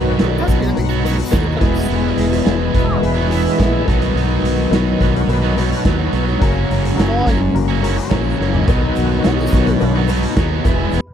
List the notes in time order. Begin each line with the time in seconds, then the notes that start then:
Already playing: B1 B2 D#3 F#3 B3 D#4 F#4 B4
0.18 B1 B2 D#3 F#3 B3 D#4 F#4 A4 B4, snare, closed hi-hat
0.23 D5
0.47 B1 D#3 F#3 B3 F#4 F#5, kick, closed hi-hat
0.61 muted overdriven electric guitar stroke, closed hi-hat
0.75 B1 D#4 F#4 B4, closed hi-hat
0.89 F#3 B3 F#4
1.03 D#3 F#3 B3 D#4 F#4 B4, closed hi-hat
1.08 B2
1.17 muted overdriven electric guitar stroke, closed hi-hat
1.31 D#2 B2 D#3 F#3 B3 D#4 F#4 B4, kick, snare, closed hi-hat
1.35 D#4
1.45 F#3 B3 F#4
1.58 E1 E2 B2 E3 G#3 B3 E4 G#4 B4, kick, closed hi-hat
1.62 E3 G#4
1.73 G#3 B3 E4
1.87 E1 E3 G#3 B3 E4, closed hi-hat
2.17 E1, closed hi-hat
2.33 closed hi-hat
2.44 E1 E3 G#3 B3 E4 G#4 B4, snare, closed hi-hat
2.72 E1 E3 G#3 B3 E4 A#4, kick, closed hi-hat
2.78 B4
2.87 muted overdriven electric guitar stroke
2.92 F#4
3.00 E1 E2 B2 E3 E4 G#4 A#4 B4, closed hi-hat
3.04 B3 E4 G#4 B4
3.14 G#3 B3 E4
3.19 F#4
3.29 E3 G#3 B3 E4 G#4 C#5, closed hi-hat
3.33 E2 B2
3.44 muted overdriven electric guitar stroke, closed hi-hat
3.57 A#1 E3 G#3 B3 E4 G#4 B4, kick, snare, closed hi-hat
3.72 G#3 B3 E4
3.84 B2 D#3 F#3 B3 D#4 F#4 B4, kick
3.88 B1 B3 D#4 F#4, closed hi-hat
4.00 F#3 B3 D#4, closed hi-hat
4.14 B1 B2 F#3 B3 D#4, closed hi-hat
4.42 B1, closed hi-hat
4.70 B1 B2 F#3 B3 D#4 F#4 B4, snare, closed hi-hat
4.75 D#4
4.97 B2 A#4, kick
5.01 B1 F#3 B3 D#4 B4, closed hi-hat
5.15 F#4, muted overdriven electric guitar stroke, closed hi-hat
5.27 B1 B2 D#3 F#3 B3 D#4 F#4 A#4 B4, closed hi-hat
5.32 F#3 B3 B4
5.42 F#3 B3 D#4 F#4
5.56 B2 F#3 B3 D#4 F#4 B4, closed hi-hat
5.61 F#3 B3
5.71 muted overdriven electric guitar stroke, closed hi-hat
5.84 D#2 B2 F#3 B3 D#4 F#4 B4, kick, snare, closed hi-hat
6.00 F#3 B3 D#4
6.13 B1 B2 F#3 B3 D#4, closed hi-hat
6.28 F#3 B3 D#4
6.39 F#1 F#2 C#3 C#4 F#4 A#4, kick, closed hi-hat
6.43 F#3 A#3 C#4
6.70 F#1, closed hi-hat
6.85 closed hi-hat
6.95 F#1 F#2 C#3 C#4 F#4 A#4
6.99 F#3 A#3 C#4, snare, closed hi-hat
7.26 F#1 C#3 F#3 A#3 C#4, kick, closed hi-hat
7.41 muted overdriven electric guitar stroke
7.53 F#1 C#3 F#3 A#3 C#4 F#4 A#4, closed hi-hat
7.68 F#3 A#3 C#4
7.81 C#3 F#3 A#3 C#4 F#4 A#4, closed hi-hat
7.85 F#2 C#4
7.97 muted overdriven electric guitar stroke, closed hi-hat
8.09 A#1 F#2 C#3 F#3 A#3 C#4 F#4 A#4, kick, snare, closed hi-hat
8.13 F#4
8.24 F#3 A#3 C#4
8.38 F#1 C#3 F#3 A#3 C#4 C#5, snare
8.52 F#3 A#3 C#4 D#5, floor tom
8.66 B1 B2 D#3 F#3 B3 D#4 F#4 B4, kick, closed hi-hat, shaker
8.71 D#4
8.80 A#4
8.85 B4
8.96 B1 F#4, closed hi-hat, shaker
9.10 shaker
9.24 B1 B2 F#3 B3 D#4 F#4 G#4 B4, snare, closed hi-hat, shaker
9.49 B1 B2 F4, kick, shaker
9.53 F#3 B3 D#4 F#4, closed hi-hat
9.67 muted overdriven electric guitar stroke, closed hi-hat, shaker
9.78 B1 D#3 F#3 B3 D4 D#4 F#4 B4, closed hi-hat, shaker
9.96 F#3 B3 D#4
10.06 B2 D#4 F#4 B4, closed hi-hat, shaker
10.11 F#3 B3 D#4
10.23 muted overdriven electric guitar stroke, closed hi-hat
10.35 D#2 B2 F#3 B3 D#4 F#4 G#4, kick, snare, closed hi-hat, shaker
10.39 G#4
10.50 F#3 B3 D#4 A#4
10.56 B4
10.64 E1 E2 B2 E3 G#3 B3 E4 G#4 B4, kick, closed hi-hat, shaker
10.68 G#4
10.78 G#3 B3 E4
10.91 E1 E3 G#3 B3 E4, closed hi-hat, shaker